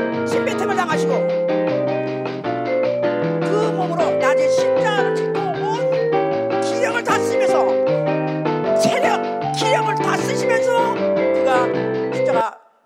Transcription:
Already playing: C3 A#3 E4 G#4 C5 D#5
0.12 G#1 C3 A#4, kick, snare
0.31 A#3 E4 G#4, cross-stick, snare
0.51 G#4, snare
0.70 C2, kick, snare
0.90 F2 F3 G#3 D#4 G4 A#4, kick, cross-stick, snare
1.09 C5, snare
1.28 F2, snare
1.48 G#3 D#4 G4, kick, snare
1.67 C2 C3 D5, kick, cross-stick, snare
1.87 G#3 D#4 G4 D#5, snare
2.06 snare
2.25 F2, kick, cross-stick, snare
2.44 B1 B2 A3 D4 F4 F5, kick, snare
2.64 C5, snare
2.83 B1 D5, cross-stick, snare
3.02 G#3 D4 F4 B4, kick, snare
3.21 E2 E3, kick, snare
3.42 G#3 D4 F4, cross-stick, snare
3.61 snare
3.80 E2, kick, snare
3.99 A1 A3 C4 G4 D5, kick, cross-stick, snare
4.19 C5, snare
4.38 A1, snare
4.57 C4 G4 B4, kick, snare
4.76 E2 E3 B4, kick, cross-stick, snare
4.96 C4 G4 A4 B4, snare
5.16 snare
5.34 C2 C#4 G4, kick, cross-stick, snare
5.54 D#2 D#3 G4, kick, snare
5.73 snare
5.77 C5
5.92 D#2, cross-stick, snare
5.96 A#4
6.12 C#4 E4 G4 C#5, kick, snare
6.31 A#1 A#2, kick, snare
6.50 C#4 E4 G4, cross-stick, snare
6.70 snare
6.89 D#2, kick, snare
7.09 G#1 G#3 C4 D#4 G4, kick, cross-stick, snare
7.13 A#4
7.29 C5, snare
7.47 G#1 C4 D#4 G4, snare
7.67 kick, snare
7.86 D#2 D#3 D5, kick, cross-stick, snare
8.06 C4 D#4 G4 D#5, snare
8.26 snare
8.45 G#1 B3 F4 A4, kick, cross-stick, snare
8.64 G1 G3 E5, kick, snare
8.84 F5, snare
9.02 G1 B3 F4 A4, cross-stick, snare
9.22 kick, snare
9.41 D2 D3 G5, kick, snare
9.61 B3 F4 A4 A5, cross-stick, snare
9.80 snare
9.99 G2 G3 A3 E4, kick, snare
10.19 C2 C3, kick, cross-stick, snare
10.23 B4
10.38 snare
10.43 C5
10.57 C2, snare
10.77 G3 A3 E4, kick, snare
10.96 G2 D5, kick, cross-stick, snare
11.15 G3 A3 E4 C5, snare
11.35 snare
11.54 C2 G3 A3 E4, kick, cross-stick, snare
11.58 B4
11.74 C2 C3 G3 A3 E4 A4, kick, snare
11.93 snare
12.04 B4
12.12 C2 C5, cross-stick, snare
12.31 G3 C#4 F4 C#5, kick, snare

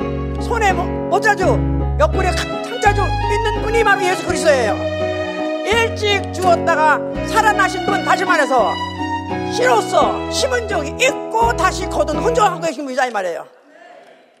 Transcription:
Already playing: C#5
0.00 C#2 F#3 A#3 C#4 G#4
0.38 F#3 A#3 C#4 G#4
0.69 F#2 C#3 F#3 A#3 C#4 G#4
1.41 C#2 C#3 E3 B3 C#4 G#4
1.80 B3 C#4 G#4
2.12 C#3 E3 B3 C#4 G#4 E5
2.52 B3 C#4 G#4
2.70 F#5
2.84 G#1 E3 B3 C#4 G#4 G#5
3.23 B3 C#4 G#4 A#5
3.50 A#5
3.55 C#3 E3 B3 C#4 G#4 G#5
4.13 E5
4.28 F#2 F#3 B3 D#4 F#4 D#5
4.68 B3 D#4 F#4
5.00 F#3 B3 D#4 F#4
5.38 B3 D#4 F#4
5.71 F#2 F#3 A#3 C#4 F#4
6.11 F#3 A#3 C#4 F#4
6.43 F#2 C#3 F#3 A#3 C#4 F#4
7.14 B1 B2 F#3 C#4 D#4 F#4 D#5
7.53 C#4 D#4 F#4 F#5
7.87 B2 F#3 C#4 D#4 F#4
8.26 C#4 D#4 F#4 B5
8.58 F#2 F#3 C#4 D#4 F#4 B5
8.98 C#4 D#4 F#4 A#5
9.24 A#5
9.29 B2 F#3 C#4 D#4 F#4 G#5
9.69 F#5
10.00 E2 E3 B3 E4 G#4 E5
10.39 B3 E4 G#4
10.70 E3 B3 E4 G#4
11.08 B3 E4 G#4
11.41 B1 E3 B3 E4 G#4
11.81 B3 E4 G#4
12.13 E3 B3 E4 G#4

